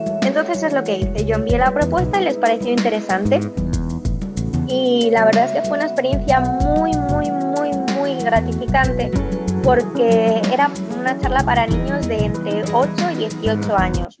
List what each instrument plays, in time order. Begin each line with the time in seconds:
Already playing: analog synth pad E3 G#3 A3 F#4, vibraphone E5
0.06 high conga, shaker
0.22 vibraphone C#5, snare, shaker
0.38 shaker
0.54 high conga, shaker
0.70 shaker
0.86 vibraphone C#5, shaker
1.02 kick, high conga, shaker
1.18 fretless electric bass C#2, shaker
1.34 shaker
1.49 fretless electric bass E2, analog synth pad B3 D#4 E4, vibraphone B4, kick, shaker
1.66 high conga, shaker
1.81 fretless electric bass E2, shaker
1.97 fretless electric bass B1, low conga, shaker
2.14 vibraphone B4, high conga, shaker
2.30 shaker
2.46 shaker
2.61 high conga, shaker
2.78 snare, shaker
2.94 shaker
3.09 high conga, shaker
3.25 fretless electric bass G#2, shaker
3.42 shaker
3.57 fretless electric bass E2, kick, high conga, shaker
3.73 kick, shaker
3.90 shaker
4.04 fretless electric bass A1, analog synth pad C#3 A3 F#4, kick, shaker
4.21 high conga, shaker
4.37 fretless electric bass A1, shaker
4.53 fretless electric bass E2, low conga, shaker
4.69 high conga, shaker
4.86 shaker
5.01 vibraphone C#5, shaker
5.17 high conga, shaker
5.33 vibraphone E5, snare, shaker
5.49 shaker
5.64 high conga, shaker
5.81 shaker
5.97 shaker
6.13 kick, high conga, shaker
6.28 fretless electric bass B1, analog synth pad E3, vibraphone F#5, shaker
6.45 shaker
6.60 fretless electric bass B1, vibraphone F#5, kick, shaker
6.76 high conga, shaker
6.92 fretless electric bass B1, shaker
7.09 fretless electric bass F#1, low conga, shaker
7.24 high conga, shaker
7.40 shaker
7.56 shaker
7.72 high conga, shaker
7.88 snare, shaker
8.04 shaker
8.20 high conga, shaker
8.36 fretless electric bass E2, shaker
8.52 shaker
8.68 fretless electric bass B1, kick, high conga, shaker
8.84 vibraphone B4, kick, shaker
9.00 shaker
9.12 fretless electric bass F#2, analog synth pad E3, nylon-string guitar F#3 E4, steel pan C#4, kick, shaker
9.17 nylon-string guitar G#4 A4
9.32 muted conga, high conga, shaker
9.48 fretless electric bass F#2, shaker
9.63 fretless electric bass C#2, muted conga, low conga, shaker
9.79 steel pan G#4, high conga, shaker
9.95 steel pan C#4, shaker
10.08 nylon-string guitar F#3 E4, steel pan A4, muted conga, shaker
10.12 nylon-string guitar A3 G#5
10.27 high conga, shaker
10.43 snare, muted conga, shaker
10.59 steel pan C#4, shaker
10.75 high conga, shaker
10.91 steel pan G#4, muted conga, shaker
11.07 steel pan C#4, shaker
11.23 steel pan G#4, kick, muted conga, high conga, shaker
11.39 fretless electric bass C#2, shaker
11.55 shaker
11.68 fretless electric bass E2, nylon-string guitar E3, analog synth pad B3, steel pan D#4, kick, muted conga, shaker
11.72 nylon-string guitar G#4 D#5
11.87 high conga, shaker
12.02 fretless electric bass E2, muted conga, shaker
12.19 fretless electric bass B1, low conga, shaker
12.34 steel pan B4, high conga, shaker
12.51 steel pan D#4, muted conga, shaker
12.63 nylon-string guitar E3, steel pan D#5, shaker
12.68 nylon-string guitar G#4 D#5
12.82 muted conga, high conga, shaker
12.98 snare, shaker
13.15 steel pan D#4, shaker
13.30 muted conga, high conga, shaker
13.46 fretless electric bass G#2, steel pan B4, shaker
13.62 steel pan D#4, muted conga, shaker
13.78 fretless electric bass E2, steel pan B4, kick, high conga, shaker
13.94 kick, shaker